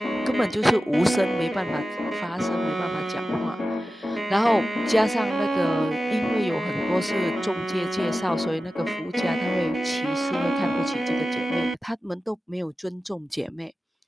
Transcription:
0.00 0.33 G#3 loud
0.04 0.32 B3 medium
0.04 0.32 D#4 loud
0.04 0.32 F4 medium
0.04 0.33 C#5 medium
0.34 0.47 G#3 medium
0.50 muted clean electric guitar stroke soft
0.63 0.76 B3 medium
0.63 muted clean electric guitar stroke soft
0.79 muted clean electric guitar stroke soft
0.93 1.12 B3 medium
0.93 1.54 B3 loud
0.93 1.08 D#4 medium
0.93 1.08 F4 medium
0.93 1.07 D#5 medium
1.07 muted clean electric guitar stroke medium
1.21 1.40 B3 medium
1.21 1.40 D#4 medium
1.21 1.40 F4 medium
1.21 1.41 C#5 medium
1.51 2.11 G#3 medium
1.51 muted clean electric guitar stroke soft
1.68 1.79 B3 medium
1.68 1.80 D#4 medium
1.68 1.80 F4 medium
1.68 1.80 C#5 medium
1.81 muted clean electric guitar stroke soft
1.98 2.09 B3 medium
1.98 2.10 D#4 medium
1.98 2.09 F4 medium
1.98 2.10 C#5 medium
2.10 2.24 G#3 medium
2.10 muted clean electric guitar stroke soft
2.27 muted clean electric guitar stroke soft
2.39 3.84 F#3 medium
2.39 2.67 A#3 medium
2.39 2.67 E4 medium
2.39 2.68 G#4 medium
2.39 2.68 C#5 medium
2.87 muted clean electric guitar stroke soft
2.99 muted clean electric guitar stroke soft
3.16 muted clean electric guitar stroke medium
3.28 3.46 A#3 medium
3.28 3.45 E4 medium
3.28 3.44 G#4 medium
3.28 3.45 D#5 medium
3.45 muted clean electric guitar stroke medium
3.59 3.76 A#3 medium
3.59 3.77 E4 medium
3.59 3.77 G#4 medium
3.59 3.77 C#5 loud
3.87 muted clean electric guitar stroke soft
4.03 4.15 A#3 medium
4.03 4.15 E4 medium
4.03 4.15 G#4 medium
4.03 4.14 C#5 medium
4.16 4.43 G#3 medium
4.16 muted clean electric guitar stroke soft
4.32 muted clean electric guitar stroke medium
4.45 5.03 G#3 loud
4.45 4.63 A#3 medium
4.45 4.62 E4 medium
4.45 4.62 G#4 medium
4.45 4.61 C#5 medium
4.63 muted clean electric guitar stroke medium
4.75 4.86 A#3 loud
4.75 4.87 D4 loud
4.75 4.87 E4 medium
4.75 4.87 C5 loud
4.86 5.02 B3 loud
4.86 5.02 D#4 loud
4.86 5.03 F4 medium
4.86 5.03 C#5 loud
5.02 5.32 B3 loud
5.22 muted clean electric guitar stroke soft
5.30 5.90 C#4 loud
5.35 muted clean electric guitar stroke soft
5.51 muted clean electric guitar stroke soft
5.64 5.81 B3 medium
5.64 5.80 D#4 medium
5.64 5.80 F4 medium
5.64 5.80 D#5 loud
5.80 muted clean electric guitar stroke medium
5.91 6.51 B3 loud
6.10 muted clean electric guitar stroke soft
6.22 6.40 B3 medium
6.22 6.39 D#4 medium
6.22 6.39 F4 medium
6.22 6.38 C#5 medium
6.39 muted clean electric guitar stroke soft
6.49 7.07 G#3 medium
6.49 muted clean electric guitar stroke soft
6.66 muted clean electric guitar stroke soft
6.80 6.98 B3 medium
6.80 6.96 D#4 medium
6.80 6.96 F4 medium
6.80 6.96 C#5 medium
6.97 muted clean electric guitar stroke soft
7.08 7.38 G#3 loud
7.08 7.37 A#3 medium
7.08 7.37 E4 medium
7.08 7.37 G#4 loud
7.08 7.37 C#5 medium
7.37 8.55 F#3 medium
7.56 muted clean electric guitar stroke soft
7.70 muted clean electric guitar stroke soft
7.86 muted clean electric guitar stroke soft
7.98 8.16 A#3 medium
7.98 8.15 E4 medium
7.98 8.16 G#4 medium
7.98 8.16 D#5 loud
8.16 muted clean electric guitar stroke soft
8.28 8.46 A#3 medium
8.28 8.46 E4 medium
8.28 8.46 G#4 medium
8.28 8.46 C#5 medium
8.58 muted clean electric guitar stroke soft
8.75 8.86 A#3 soft
8.75 8.86 E4 medium
8.75 8.86 G#4 medium
8.75 8.85 C#5 medium
8.86 8.99 G#3 medium
8.86 muted clean electric guitar stroke medium
9.05 muted clean electric guitar stroke soft
9.14 9.34 A#3 medium
9.14 9.69 B3 loud
9.14 9.34 E4 medium
9.14 9.33 G#4 medium
9.18 9.33 C#5 medium
9.34 muted clean electric guitar stroke medium
9.46 9.72 B3 medium
9.46 9.72 D#4 medium
9.46 9.72 F4 loud
9.46 9.73 C#5 medium
9.74 10.06 B3 loud
9.91 muted clean electric guitar stroke soft
10.04 10.32 C#4 loud
10.04 muted clean electric guitar stroke soft
10.21 muted clean electric guitar stroke soft
10.33 10.51 B3 medium
10.33 10.95 C#4 loud
10.33 10.49 D#4 medium
10.33 10.48 F4 medium
10.33 10.48 D#5 medium
10.49 muted clean electric guitar stroke soft
10.62 10.83 B3 medium
10.62 10.83 D#4 medium
10.62 10.83 F4 medium
10.62 10.83 C#5 medium
10.93 11.51 B3 loud
10.93 muted clean electric guitar stroke soft
11.08 11.20 B3 soft
11.08 11.20 D#4 medium
11.08 11.19 F4 medium
11.08 11.19 C#5 medium
11.21 muted clean electric guitar stroke medium
11.36 muted clean electric guitar stroke medium
11.49 11.68 B3 medium
11.49 11.74 B3 medium
11.49 11.65 D#4 medium
11.49 11.65 F4 medium
11.49 11.64 C#5 medium
11.65 muted clean electric guitar stroke soft

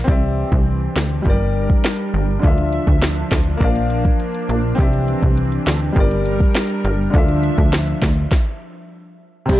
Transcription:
0.00 0.10 A#4 medium
0.00 0.09 D5 medium
0.04 0.44 C2 loud
0.04 1.25 E3 medium
0.04 1.21 C4 medium
0.04 1.25 C4 medium
0.04 7.10 D4 medium
0.04 1.23 G4 medium
0.04 kick loud
0.09 1.24 D5 medium
0.09 1.25 E5 medium
0.52 0.88 C2 loud
0.52 kick medium
0.96 1.20 D2 loud
0.96 snare loud
1.22 1.74 G1 loud
1.22 2.39 G3 medium
1.22 2.42 G3 medium
1.22 2.40 G4 medium
1.22 2.42 A#4 medium
1.22 kick medium
1.27 2.42 A#4 medium
1.27 2.43 D5 medium
1.70 kick medium
1.85 snare loud
2.14 2.38 G1 loud
2.39 3.57 D3 medium
2.39 4.76 F3 medium
2.39 3.58 D4 medium
2.39 kick loud
2.43 2.80 D2 loud
2.43 3.59 F4 medium
2.43 3.60 E5 medium
2.43 closed hi-hat medium
2.58 closed hi-hat medium
2.73 closed hi-hat medium
2.87 3.24 D2 medium
2.87 kick medium
3.02 snare loud
3.02 closed hi-hat medium
3.17 closed hi-hat medium
3.31 3.56 D2 loud
3.31 kick loud
3.31 snare loud
3.31 closed hi-hat medium
3.57 4.09 A#1 loud
3.57 4.74 A#3 medium
3.57 4.77 A#3 medium
3.57 4.76 A#4 medium
3.57 kick medium
3.57 closed hi-hat medium
3.62 4.77 D5 medium
3.62 4.78 F5 medium
3.76 closed hi-hat medium
3.90 closed hi-hat medium
4.05 kick medium
4.20 closed hi-hat medium
4.35 closed hi-hat medium
4.49 4.73 A#1 medium
4.49 closed hi-hat medium
4.75 5.15 C2 loud
4.75 5.95 E3 medium
4.75 5.92 C4 medium
4.75 5.95 C4 medium
4.75 5.93 G4 medium
4.75 kick loud
4.75 closed hi-hat medium
4.80 5.95 D5 medium
4.80 5.96 E5 medium
4.93 closed hi-hat medium
5.08 closed hi-hat medium
5.23 5.59 C2 medium
5.23 kick medium
5.38 closed hi-hat medium
5.52 closed hi-hat medium
5.67 5.91 D2 loud
5.67 snare loud
5.67 closed hi-hat medium
5.93 6.44 G1 loud
5.93 7.10 G3 medium
5.93 7.13 G3 medium
5.93 7.11 G4 medium
5.93 7.13 A#4 medium
5.93 kick medium
5.93 closed hi-hat medium
5.97 7.12 A#4 medium
5.97 7.14 D5 medium
6.11 closed hi-hat medium
6.26 closed hi-hat medium
6.40 kick medium
6.55 snare loud
6.55 closed hi-hat medium
6.70 closed hi-hat medium
6.84 7.09 G1 loud
6.84 closed hi-hat medium
7.10 7.50 D2 loud
7.10 8.27 D3 medium
7.10 8.30 F3 medium
7.10 8.29 D4 medium
7.10 8.30 D4 medium
7.10 kick loud
7.10 closed hi-hat medium
7.14 8.30 F4 medium
7.14 8.31 E5 medium
7.29 closed hi-hat medium
7.43 closed hi-hat medium
7.58 7.94 D2 medium
7.58 kick medium
7.73 snare loud
7.73 closed hi-hat medium
7.87 closed hi-hat medium
8.02 8.26 D2 loud
8.02 kick loud
8.02 snare loud
8.02 closed hi-hat medium
8.32 kick loud
8.32 snare medium
9.46 9.60 C2 loud
9.46 9.60 C3 medium
9.46 9.60 C4 medium
9.46 9.60 G4 loud
9.46 kick loud
9.46 closed hi-hat medium
9.46 crash loud
9.51 9.60 E4 medium
9.51 9.60 D5 medium

